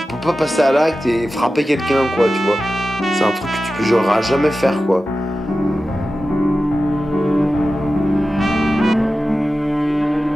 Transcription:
0.08 0.44 B1 medium
0.08 1.30 D#4 medium
0.50 0.78 A3 soft
0.50 0.78 B3 soft
0.50 0.78 C4 soft
0.50 0.79 D#4 medium
0.92 1.27 F#1 medium
1.32 1.61 A3 soft
1.32 1.61 B3 soft
1.32 1.61 C4 soft
1.32 1.62 D#4 medium
1.75 2.10 E2 medium
1.79 2.19 G4 medium
2.16 2.44 G3 medium
2.16 2.44 D4 soft
2.16 2.45 E4 soft
2.16 2.45 F#4 medium
2.16 2.62 A4 medium
2.58 2.93 B1 medium
2.58 3.00 G4 medium
2.99 3.27 G3 medium
2.99 3.27 D4 medium
2.99 3.27 E4 soft
2.99 3.28 F#4 medium
2.99 3.39 F#4 medium
3.41 3.76 B1 medium
3.41 3.72 E4 medium
3.71 4.93 D4 medium
3.81 4.10 G3 medium
3.81 4.10 D4 soft
3.81 4.10 E4 soft
3.81 4.10 F#4 medium
4.24 4.59 B1 medium
4.65 4.93 G3 medium
4.65 4.93 D4 soft
4.65 4.93 E4 soft
4.65 4.93 F#4 medium
5.06 5.41 B1 medium
5.06 5.41 B2 medium
5.48 5.76 G3 medium
5.48 5.76 D4 medium
5.48 5.76 E4 soft
5.48 5.76 F#4 medium
5.88 6.24 B1 medium
6.29 6.58 G3 medium
6.29 6.58 D4 medium
6.29 6.58 E4 soft
6.29 6.58 F#4 medium
6.71 7.06 B1 medium
7.12 7.40 G3 medium
7.12 7.40 D4 soft
7.12 7.41 E4 soft
7.12 7.41 F#4 medium
7.54 7.89 B1 medium
7.95 8.23 G3 medium
7.95 8.23 D4 soft
7.95 8.23 E4 soft
7.95 8.23 F#4 medium
8.36 8.72 B1 medium
8.36 8.72 B2 medium
8.36 8.82 G4 medium
8.77 8.94 G3 medium
8.77 8.94 D4 soft
8.77 8.94 E4 soft
8.77 8.94 F#4 medium
8.77 8.94 B4 medium

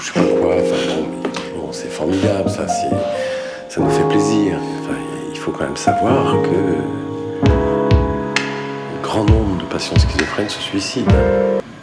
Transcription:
0.15 3.77 F3 medium
0.15 3.77 C4 medium
0.15 3.78 D#4 medium
0.20 3.79 G4 medium
0.20 3.79 G#4 medium
0.20 3.80 A#4 medium
2.23 2.45 D5 medium
2.46 2.69 D#5 medium
2.69 2.90 F5 medium
2.91 3.14 D5 medium
3.14 3.79 C5 medium
3.79 6.04 D#3 medium
3.79 6.05 C#4 medium
3.79 6.06 F4 medium
3.84 6.06 F#4 medium
3.84 6.07 G#4 medium
5.87 6.08 F5 medium
6.08 7.45 D#3 medium
6.08 7.45 C#4 soft
6.08 7.46 F4 soft
6.08 7.46 F#4 soft
6.08 7.47 G#4 medium
6.08 6.31 C#5 medium
6.32 7.42 A#4 medium
7.42 11.04 C#3 medium
7.42 11.04 G#3 medium
7.42 11.05 D#4 medium
7.42 kick loud
7.47 11.06 E4 medium
7.47 11.07 F#4 medium
7.47 11.07 B4 medium
7.91 kick medium
8.36 finger snap loud
9.28 kick medium
9.96 kick medium
10.19 finger snap loud
11.06 11.60 G3 medium
11.06 11.60 F4 medium
11.06 11.60 A4 medium
11.06 kick loud
11.12 11.60 A#4 medium
11.12 11.60 C5 medium

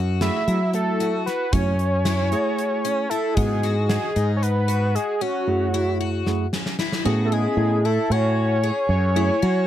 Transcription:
0.00 0.29 F#2 medium
0.00 0.41 F#4 medium
0.21 0.58 A3 medium
0.21 0.58 E4 medium
0.21 0.58 G#4 medium
0.21 0.70 E5 loud
0.21 0.70 B5 loud
0.21 snare medium
0.21 closed hi-hat medium
0.48 1.27 F#3 medium
0.48 0.94 E4 medium
0.48 closed hi-hat medium
0.74 1.11 A3 medium
0.74 1.11 E4 soft
0.74 1.11 A4 medium
0.74 1.23 A4 medium
0.74 1.23 E5 medium
0.74 closed hi-hat medium
1.00 1.46 F#4 medium
1.00 closed hi-hat medium
1.26 1.54 B4 medium
1.26 1.54 F#5 medium
1.26 snare soft
1.26 closed hi-hat soft
1.52 2.33 F#2 medium
1.52 1.72 A3 medium
1.52 1.98 C#4 medium
1.52 1.72 E4 soft
1.52 1.72 F#4 medium
1.52 3.11 C#5 loud
1.52 3.11 G#5 loud
1.52 kick medium
1.52 closed hi-hat medium
1.79 closed hi-hat soft
2.05 2.28 E4 medium
2.05 snare medium
2.05 closed hi-hat medium
2.32 3.06 A3 medium
2.32 3.06 E4 medium
2.32 2.78 F#4 medium
2.32 3.06 G#4 medium
2.32 closed hi-hat medium
2.59 closed hi-hat medium
2.85 3.07 C#4 medium
2.85 closed hi-hat medium
3.10 3.34 E4 medium
3.10 3.36 A4 medium
3.10 3.36 E5 medium
3.10 closed hi-hat soft
3.34 3.97 G#2 medium
3.34 3.60 B3 medium
3.34 3.74 B3 medium
3.34 3.74 D#4 medium
3.34 3.74 F#4 medium
3.34 3.88 G#4 medium
3.34 3.88 D#5 medium
3.34 kick medium
3.34 closed hi-hat medium
3.63 4.09 F#4 medium
3.63 snare soft
3.63 closed hi-hat soft
3.89 4.32 G#4 medium
3.89 4.32 D#5 medium
3.89 snare loud
3.89 closed hi-hat medium
4.16 4.96 G#2 medium
4.16 4.62 D#4 medium
4.16 closed hi-hat medium
4.37 4.44 C#5 medium
4.37 4.44 G#5 medium
4.42 4.96 B4 medium
4.42 4.96 F#5 medium
4.42 closed hi-hat medium
4.68 5.14 F#4 medium
4.68 closed hi-hat medium
4.95 5.23 G#4 medium
4.95 5.23 D#5 medium
4.95 closed hi-hat medium
5.21 5.67 C#4 medium
5.21 6.53 F#4 medium
5.21 6.53 C#5 medium
5.47 6.21 F#2 medium
5.47 6.21 A3 medium
5.47 6.21 E4 medium
5.47 6.22 G#4 medium
5.74 5.97 E4 medium
6.01 6.46 F#4 medium
6.26 6.45 F#2 medium
6.26 6.45 A3 medium
6.26 6.45 E4 medium
6.26 6.45 G#4 medium
6.26 snare soft
6.53 6.76 C#4 medium
6.53 snare medium
6.66 snare medium
6.79 7.02 E4 medium
6.79 snare medium
6.92 snare medium
7.05 7.46 A2 medium
7.05 7.79 B3 medium
7.05 7.79 C#4 medium
7.05 7.28 F#4 medium
7.05 7.79 G#4 medium
7.25 7.34 A4 medium
7.25 7.34 E5 medium
7.32 7.78 E4 medium
7.32 7.87 G#4 medium
7.32 7.87 D#5 medium
7.57 7.97 A2 medium
7.85 8.08 E4 medium
7.85 8.13 A4 medium
7.85 8.13 E5 medium
8.10 8.70 A2 medium
8.10 8.57 F#4 medium
8.10 8.89 C#5 medium
8.10 8.89 G#5 medium
8.63 9.09 G#4 medium
8.89 9.29 F#2 medium
8.89 9.66 C#5 loud
8.89 9.66 G#5 loud
9.16 9.34 A3 medium
9.16 9.39 E4 medium
9.16 9.35 E4 medium
9.16 9.35 G#4 medium
9.42 9.66 F#3 medium
9.42 9.65 F#4 medium

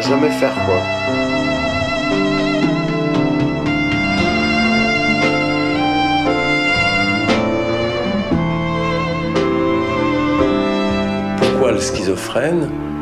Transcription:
0.00 3.64 E5 medium
0.04 4.14 C2 medium
0.56 2.59 G2 soft
1.07 3.10 C3 soft
2.11 4.14 G3 soft
2.11 snare soft
2.37 snare soft
2.62 4.14 E3 soft
2.62 high tom medium
2.88 high tom medium
3.14 4.15 C3 soft
3.14 mid tom medium
3.39 mid tom medium
3.66 5.77 F5 medium
3.66 floor tom medium
3.91 floor tom medium
4.17 4.91 F1 medium
4.17 8.28 F3 medium
4.17 kick medium
4.17 crash medium
4.69 closed hi-hat medium
4.95 5.69 G1 medium
5.21 6.21 C4 soft
5.21 6.22 F4 soft
5.21 6.22 A4 soft
5.21 snare medium
5.21 closed hi-hat medium
5.72 6.46 F1 medium
5.72 6.28 G5 medium
5.72 closed hi-hat medium
6.24 7.25 C4 soft
6.24 7.25 F4 soft
6.24 7.26 A4 soft
6.24 7.32 F5 medium
6.24 closed hi-hat medium
6.76 7.24 A1 medium
6.76 kick medium
6.76 closed hi-hat medium
7.27 7.77 E1 medium
7.27 8.28 C4 soft
7.27 8.28 F4 soft
7.27 8.29 A4 soft
7.27 8.33 D5 medium
7.27 snare medium
7.27 closed hi-hat medium
7.80 8.28 F1 medium
7.80 closed hi-hat medium
8.31 9.05 E1 medium
8.31 11.98 E3 medium
8.31 9.33 C5 medium
8.31 kick medium
8.31 closed hi-hat medium
8.83 closed hi-hat medium
9.09 9.83 F1 medium
9.34 10.35 C4 soft
9.34 10.35 E4 soft
9.34 10.35 G4 soft
9.34 10.43 C5 medium
9.34 snare medium
9.34 closed hi-hat medium
9.86 10.60 E1 medium
9.86 closed hi-hat medium
10.38 11.39 C4 soft
10.38 11.39 E4 soft
10.38 11.39 G4 soft
10.38 11.43 E5 medium
10.38 kick medium
10.38 closed hi-hat medium
10.90 11.38 G1 medium
10.90 kick medium
10.90 closed hi-hat medium
11.16 closed hi-hat soft
11.41 11.90 E1 medium
11.41 11.98 C4 soft
11.41 11.98 G4 medium
11.41 snare medium
11.41 closed hi-hat medium
11.93 11.98 C2 medium
11.93 11.98 F5 loud
11.93 kick medium
11.93 closed hi-hat medium

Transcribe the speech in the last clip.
jamais faire, quoi. Pourquoi le schizophrène